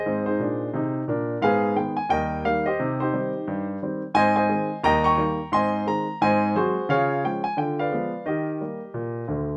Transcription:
X:1
M:4/4
L:1/8
Q:"Swing" 1/4=175
K:Cm
V:1 name="Grand piano"
[Ace] [EAc]4 z B2 | [A_cf]2 g a [Beg]2 f [G=ce]- | [Gce] [EGc]4 z3 | [K:Ab] [cea] [cea]3 [egb] [gbd']3 |
[eac']2 b2 [cea]2 [_GAc]2 | [Adf]2 g a g [=B=df]3 | [GBe]6- [GBe] z |]
V:2 name="Grand piano" clef=bass
[A,,C]2 [B,,D]2 [C,E]2 [B,,D]2 | [A,,_C]2 [E,A,C]2 [E,,G,]2 [E,G,B,]2 | [C,E]2 [E,G,C]2 G,,2 [E,G,C]2 | [K:Ab] [A,,C]2 [E,A,C]2 [E,,G,]2 [E,G,B,]2 |
[A,,C]2 [E,A,C]2 [A,,C]2 [_G,A,C]2 | [D,F]2 [F,A,D]2 [=D,F]2 [F,A,=B,]2 | E,2 [G,B,]2 B,,2 [=D,,=D,]2 |]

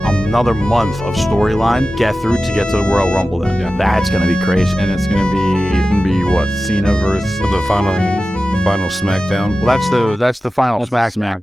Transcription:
X:1
M:6/8
L:1/8
Q:3/8=106
K:F#dor
V:1 name="Accordion"
d c c B2 A | E G B c B2 | e4- e z | F A B c3 |
d c c B B A | G A B c3 | d e c B2 G | F A B c3 |
d c c B2 A |]
V:2 name="Harp"
[C,FAc] [FAc] [FAc] C, [FAc] [FAc] | E, [EGB] [EGB] B,, [EGB] [EGB] | B,, [EGB] [EGB] B,, [EG] [EGB] | F, C F, C F, C |
C, C F, C F, C | C, G, C E C E | G, E C E C E | F, C F, C F, C |
C, C F, C F, C |]
V:3 name="Double bass" clef=bass
F,,, z C,, F,,,3 | E,,, z B,,, E,,,3 | E,,, z B,,, E,,,3 | F,,, z C,, F,,,3 |
F,,, z C,, F,,,3 | C,, z G,,, C,,3 | C,, z G,,, C,,3 | F,, z C,, F,,3 |
F,, z C,, F,,3 |]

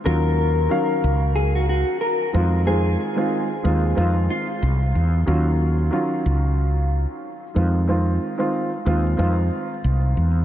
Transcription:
X:1
M:4/4
L:1/16
Q:"Swing 16ths" 1/4=92
K:Fphr
V:1 name="Clean electric guitar"
B8 A G G2 B2 z2 | A8 z2 F z4 z | z16 | z16 |]
V:2 name="Grand piano"
[E,G,DF]4 [E,G,Df]8- [E,G,Df] z [E,A,CF]2 | [E,A,CF]3 [E,A,CF]2 z [E,A,CF]2 [E,A,CF]6- [E,A,CF] z | [E,G,DF]4 [E,G,DF]8- [E,G,DF] z [E,A,CF]2 | [E,A,CF]3 [E,A,CF]2 z [E,A,CF]2 [E,A,CF]6- [E,A,CF] z |]
V:3 name="Fretless electric bass" clef=bass
E,,4 z2 D,,4- D,, z3 F,,2- | F,,2 z4 E,,2 F,,2 z2 C,,2 _F,,2 | E,,4 z2 D,,4- D,, z3 F,,2- | F,,2 z4 E,,2 F,,2 z2 C,,2 _F,,2 |]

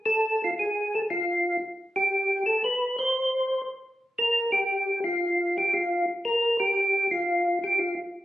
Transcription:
X:1
M:4/4
L:1/8
Q:"Swing" 1/4=117
K:Gm
V:1 name="Tonewheel organ"
A F _A =A F2 z G- | G A =B c3 z2 | B G2 F2 G F z | B G2 F2 G F z |]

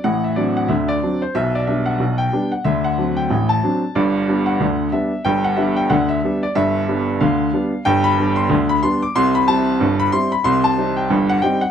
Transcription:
X:1
M:2/4
L:1/16
Q:"Swing 16ths" 1/4=92
K:G
V:1 name="Upright piano"
f e d f e d2 c | e d e f2 g2 f | e f2 g2 a3 | d3 f3 e2 |
g f e g f e2 d | e4 =f4 | g b2 c'2 b c' d' | c' b a3 b c' b |
c' a2 g2 f g f |]
V:2 name="Upright piano" clef=bass
[A,,,A,,]2 [F,CD]2 [D,,D,]2 [F,CD]2 | [B,,,B,,]2 [G,B,D]2 [B,,,B,,]2 [G,B,D]2 | [D,,D,]2 [F,CD]2 [A,,,A,,]2 [F,CD]2 | [G,,,G,,]2 [G,B,D]2 [D,,D,]2 [G,B,D]2 |
[G,,,G,,]2 [G,B,D]2 [D,,D,]2 [G,B,D]2 | [G,,,G,,]2 [G,B,D]2 [D,,D,]2 [G,B,D]2 | [G,,,G,,]2 [G,B,D]2 [D,,D,]2 [G,B,D]2 | [C,,C,]2 [G,CE]2 [G,,,G,,]2 [G,CE]2 |
[C,,C,]2 [G,C_E]2 [G,,,G,,]2 [G,CE]2 |]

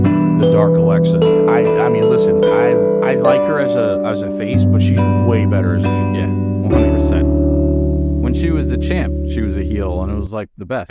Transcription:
X:1
M:4/4
L:1/8
Q:1/4=70
K:D
V:1 name="Tine electric piano"
z B2 A2 A B2 | d6 z2 | [DEFc]8 |]
V:2 name="Tine electric piano" clef=bass
[E,G,D] z6 z | z3 [G,,F,B,]4- [G,,F,B,] | D,,8 |]
V:3 name="Clean electric guitar"
[E,G,DEB]3 [DEB] [G,DEB]2 [G,DEB]2 | [G,DFB]4 [G,DFB]2 [G,DFB]2 | [D,F,CEA]8 |]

